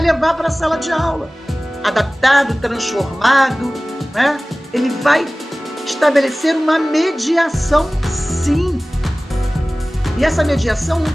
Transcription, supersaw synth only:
Already playing: F#3 E4 B4
1.49 A4
3.50 F#3 C#4
5.52 B3

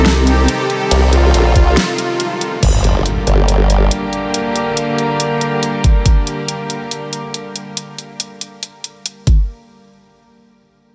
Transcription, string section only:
Already playing: C3 D#3 G3 D#4 A4
2.63 D3 G3 A#3 G4 A#4

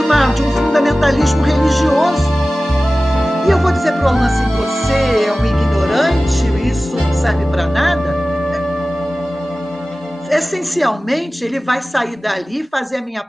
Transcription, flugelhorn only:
Already playing: A#4
1.48 B4
1.55 C5
2.05 D5
2.84 E5
3.49 F5
4.15 G5
4.49 E5
5.19 D5
6.99 D5

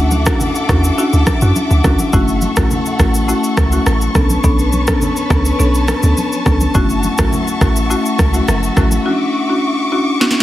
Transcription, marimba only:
Already playing: C#4 D4 E4 F#4
0.26 C#4 D4 E4 F#4
0.69 C#4 D4 E4 F#4
0.98 C#4 D4 E4 F#4
1.42 C#4 D4 E4 F#4
1.84 C#4 D4 E4 F#4
2.13 A3 C#4 E4 F#4
2.57 A3 C#4 E4 F#4
3.00 A3 C#4 E4 F#4
3.28 A3 C#4 E4 F#4
3.72 A3 C#4 E4 F#4
4.15 B3 C#4 D4 A4
4.44 B3 C#4 D4 A4
4.88 B3 C#4 D4 A4
5.30 B3 C#4 D4 A4
5.59 B3 C#4 D4 A4
6.03 B3 C#4 D4 A4
6.46 B3 C#4 D4 A4
6.74 A3 C#4 E4 F#4
7.18 A3 C#4 E4 F#4
7.61 A3 C#4 E4 F#4
7.90 A3 C#4 E4 F#4
8.34 A3 C#4 E4 F#4
8.76 A3 C#4 E4 F#4
9.05 C#4 D4 E4 F#4
9.49 C#4 D4 E4 F#4
9.92 C#4 D4 E4 F#4
10.21 C#4 D4 E4 F#4

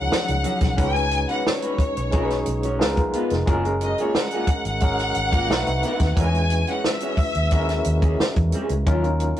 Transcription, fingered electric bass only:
0.13 muted fingered electric bass stroke
0.29 C#2
0.62 B1
0.79 C#2
1.79 muted fingered electric bass stroke
1.97 B1
2.47 B1
2.81 C#2
2.98 B1
3.31 F1
3.48 F#1
4.48 muted fingered electric bass stroke
4.66 G#1
5.16 G#1
5.49 B1
5.67 C2
6.00 D#2
6.17 E2
7.18 muted fingered electric bass stroke
7.36 D#2
7.86 D#2
8.20 muted fingered electric bass stroke
8.37 E2
8.70 C#2
8.87 D#2

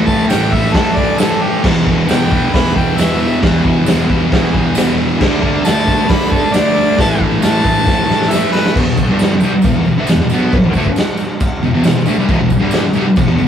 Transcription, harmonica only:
0.06 A5
0.28 G5
0.53 E5
0.74 A4
0.95 D5
1.18 A4
1.42 G4
2.09 G5
2.54 B5
2.77 G5
2.98 E5
5.65 A5
6.11 B5
6.32 A5
6.54 D5
7.00 A5
7.44 A5
8.30 E5
8.52 B4

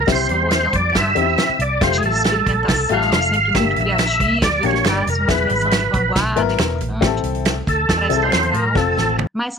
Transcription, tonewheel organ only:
0.00 A#4
0.12 C5
0.76 D5
0.98 E5
1.61 D5
1.83 C5
1.98 G#4
2.06 A4
2.92 F5
3.13 F5
3.56 E5
4.43 D5
4.66 C#5
4.88 D5
5.10 A#4
5.31 B4
7.69 A4
8.23 C5
8.56 A#4
8.77 A4

